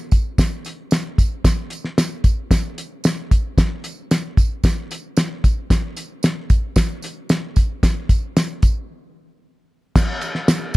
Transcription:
0.11 kick medium
0.11 closed hi-hat medium
0.11 tambourine medium
0.38 kick medium
0.38 snare loud
0.38 closed hi-hat medium
0.38 tambourine medium
0.65 closed hi-hat medium
0.65 tambourine soft
0.91 snare loud
0.91 closed hi-hat medium
0.91 tambourine medium
1.18 kick medium
1.18 closed hi-hat medium
1.18 tambourine medium
1.44 kick loud
1.44 snare loud
1.44 closed hi-hat medium
1.44 tambourine medium
1.70 closed hi-hat medium
1.70 tambourine medium
1.84 snare soft
1.98 snare loud
1.98 closed hi-hat medium
1.98 tambourine medium
2.24 kick medium
2.24 closed hi-hat medium
2.24 tambourine medium
2.51 kick medium
2.51 snare loud
2.51 closed hi-hat medium
2.51 tambourine loud
2.78 closed hi-hat medium
2.78 tambourine medium
3.04 snare loud
3.04 closed hi-hat medium
3.04 tambourine medium
3.31 kick medium
3.31 closed hi-hat medium
3.31 tambourine medium
3.58 kick medium
3.58 snare loud
3.58 closed hi-hat medium
3.58 tambourine medium
3.84 closed hi-hat medium
3.84 tambourine medium
4.11 snare medium
4.11 closed hi-hat medium
4.11 tambourine medium
4.37 kick loud
4.37 closed hi-hat medium
4.37 tambourine medium
4.64 kick medium
4.64 snare loud
4.64 closed hi-hat medium
4.64 tambourine medium
4.91 closed hi-hat medium
4.91 tambourine soft
5.17 snare loud
5.17 closed hi-hat medium
5.17 tambourine medium
5.44 kick medium
5.44 closed hi-hat medium
5.44 tambourine medium
5.70 kick loud
5.70 snare medium
5.70 closed hi-hat medium
5.70 tambourine medium
5.97 closed hi-hat medium
5.97 tambourine medium
6.23 snare loud
6.23 closed hi-hat medium
6.23 tambourine loud
6.50 kick loud
6.50 closed hi-hat medium
6.50 tambourine medium
6.76 kick medium
6.76 snare loud
6.76 closed hi-hat medium
6.76 tambourine medium
7.02 closed hi-hat medium
7.02 tambourine medium
7.29 snare loud
7.29 closed hi-hat medium
7.29 tambourine medium
7.56 kick medium
7.56 closed hi-hat medium
7.56 tambourine medium
7.83 kick loud
7.83 snare loud
7.83 closed hi-hat medium
7.83 tambourine medium
8.09 kick medium
8.09 closed hi-hat medium
8.09 tambourine medium
8.37 snare loud
8.37 closed hi-hat medium
8.37 tambourine medium
8.62 kick loud
8.62 closed hi-hat medium
8.62 tambourine medium
9.95 kick loud
9.95 snare loud
9.95 crash loud
9.95 tambourine medium
10.21 ride medium
10.21 tambourine medium
10.35 snare soft
10.48 snare loud
10.48 ride medium
10.48 tambourine medium

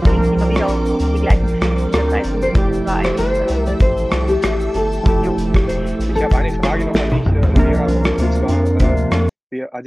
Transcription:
0.00 2.50 F3 medium
0.00 2.51 C5 medium
0.00 2.52 D5 medium
0.00 2.51 G5 medium
0.00 2.51 D6 medium
0.04 0.30 C2 loud
0.04 2.51 C4 medium
0.04 2.52 D4 medium
0.04 2.52 A#4 loud
0.04 kick loud
0.04 closed hi-hat medium
0.04 shaker medium
0.22 shaker soft
0.22 shaker medium
0.36 0.62 C2 loud
0.36 closed hi-hat medium
0.36 shaker soft
0.39 shaker medium
0.53 shaker soft
0.55 cross-stick medium
0.55 shaker medium
0.68 0.93 A#1 medium
0.68 closed hi-hat medium
0.68 shaker medium
0.85 shaker soft
0.85 shaker medium
0.99 1.25 D2 loud
0.99 closed hi-hat soft
0.99 shaker soft
1.16 shaker soft
1.30 1.55 A#1 loud
1.30 kick loud
1.30 closed hi-hat medium
1.30 shaker medium
1.47 shaker medium
1.47 shaker soft
1.61 1.86 C2 loud
1.61 cross-stick medium
1.61 closed hi-hat medium
1.61 shaker medium
1.78 shaker soft
1.80 shaker soft
1.92 2.18 D2 medium
1.92 2.42 A#4 loud
1.92 cross-stick medium
1.92 closed hi-hat medium
1.92 shaker medium
2.09 shaker medium
2.23 2.49 G1 medium
2.23 closed hi-hat soft
2.23 shaker soft
2.42 2.47 C5 loud
2.42 shaker medium
2.53 2.80 F1 loud
2.53 5.00 F3 medium
2.53 5.01 A3 medium
2.53 5.02 E4 medium
2.53 7.52 A4 medium
2.53 3.04 D5 loud
2.53 7.52 E5 medium
2.53 7.52 G5 medium
2.53 7.52 E6 medium
2.53 kick loud
2.53 closed hi-hat medium
2.53 shaker medium
2.58 5.03 G4 medium
2.72 shaker soft
2.72 shaker medium
2.87 3.12 F1 loud
2.87 closed hi-hat medium
2.87 shaker medium
3.03 3.17 C5 medium
3.03 cross-stick medium
3.03 shaker soft
3.03 shaker medium
3.17 3.43 G1 loud
3.17 3.67 C5 loud
3.17 closed hi-hat medium
3.17 shaker medium
3.34 shaker medium
3.34 shaker soft
3.48 3.75 C2 medium
3.48 closed hi-hat soft
3.48 shaker soft
3.66 3.72 D5 loud
3.66 shaker soft
3.79 4.05 A1 loud
3.79 4.31 C5 loud
3.79 kick loud
3.79 closed hi-hat medium
3.79 shaker medium
3.97 shaker soft
4.11 4.37 C2 loud
4.11 cross-stick medium
4.11 closed hi-hat soft
4.11 shaker soft
4.28 4.75 G4 loud
4.28 shaker medium
4.30 shaker soft
4.42 4.68 A1 medium
4.42 cross-stick medium
4.42 closed hi-hat medium
4.42 shaker medium
4.44 shaker medium
4.60 shaker medium
4.74 4.99 G1 medium
4.74 5.05 A4 loud
4.74 closed hi-hat soft
4.74 shaker soft
4.92 shaker medium
4.92 shaker soft
5.03 5.31 F1 loud
5.03 7.51 F3 medium
5.03 7.51 A3 medium
5.03 7.52 E4 medium
5.03 5.51 A4 medium
5.03 kick loud
5.03 closed hi-hat medium
5.03 shaker medium
5.08 7.53 G4 medium
5.23 shaker medium
5.23 shaker soft
5.37 5.62 F1 loud
5.37 closed hi-hat medium
5.37 shaker medium
5.37 shaker soft
5.54 5.69 G4 medium
5.54 kick medium
5.54 cross-stick medium
5.54 shaker medium
5.68 5.93 E1 loud
5.68 6.08 C5 loud
5.68 closed hi-hat medium
5.68 shaker medium
5.86 shaker soft
5.86 shaker medium
5.99 6.24 A1 loud
5.99 closed hi-hat soft
5.99 shaker medium
5.99 shaker soft
6.09 6.15 G#4 medium
6.16 6.78 A4 loud
6.16 shaker soft
6.18 shaker medium
6.30 6.63 F1 loud
6.30 kick medium
6.30 closed hi-hat medium
6.30 shaker medium
6.32 shaker medium
6.48 shaker soft
6.48 shaker medium
6.61 6.87 G1 loud
6.61 cross-stick medium
6.61 closed hi-hat soft
6.61 shaker medium
6.79 7.38 E4 medium
6.79 shaker soft
6.94 7.19 A1 medium
6.94 snare medium
6.94 shaker medium
7.10 high tom medium
7.10 shaker medium
7.25 7.50 A#1 loud
7.25 mid tom medium
7.42 floor tom loud
7.42 shaker soft
7.54 7.81 C2 loud
7.54 7.86 C3 medium
7.54 9.30 F3 medium
7.54 7.87 A#3 medium
7.54 9.30 C4 medium
7.54 7.87 D4 medium
7.54 9.30 D4 medium
7.54 7.84 F4 medium
7.54 kick loud
7.54 closed hi-hat medium
7.54 shaker medium
7.59 9.30 A#4 medium
7.73 shaker soft
7.73 shaker medium
7.86 8.12 C2 loud
7.86 8.18 A#3 soft
7.86 8.19 D4 medium
7.86 8.18 F4 medium
7.86 closed hi-hat medium
7.86 shaker medium
8.03 cross-stick loud
8.03 shaker soft
8.18 8.43 D2 loud
8.18 8.50 C3 medium
8.18 8.50 A#3 medium
8.18 8.50 D4 medium
8.18 closed hi-hat medium
8.18 shaker medium
8.22 8.48 F4 medium
8.34 shaker soft
8.34 shaker medium
8.48 8.82 F2 loud
8.48 8.81 D4 soft
8.48 8.81 F4 medium
8.48 closed hi-hat soft
8.48 shaker soft
8.53 8.80 A#3 soft
8.66 shaker medium
8.79 9.06 D2 loud
8.79 9.12 C3 medium
8.79 9.12 A#3 medium
8.79 9.12 D4 medium
8.79 kick medium
8.79 closed hi-hat medium
8.79 shaker medium
8.83 9.10 F4 medium
8.97 shaker soft
9.11 9.30 F2 loud
9.11 9.30 A#3 medium
9.11 9.30 D4 medium
9.11 9.30 F4 medium
9.11 cross-stick medium
9.11 closed hi-hat medium
9.11 shaker soft

